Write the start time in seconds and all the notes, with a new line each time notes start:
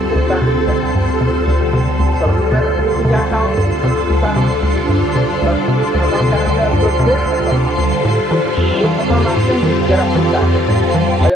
Already playing: D2 D3 G3 C4 F4 A4 C5
0.15 D2
0.41 C3
0.68 D2
0.94 G2
1.21 C3
1.47 D2
1.73 C3
1.99 D2
2.26 G2
2.52 C3
2.78 D2
3.05 C3
3.31 D2
3.57 G2
3.83 C3
4.06 D2 D4
4.36 C3
4.62 D2
4.89 G2
5.15 C3
5.41 D2
5.68 C3
5.94 D2
6.20 C3
6.47 D2
6.73 G2
6.99 C3
7.25 D2
7.52 C3
7.78 D2
8.05 F2 A2
8.31 E3
8.57 F2
8.62 C4
8.84 E3
9.10 F2
9.36 A2
9.62 E3
9.89 F2
10.15 E3
10.42 F2
10.68 A2
10.94 E3
11.20 F2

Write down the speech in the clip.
छोड़ता नहीं रहे। सब मैं तो भूत जानता हूँ, उतारना। बस भगवान का नाम है, जो दो थप्पड़ मार दो थप्पड़ मारते ही, जरा घुसा है। अरे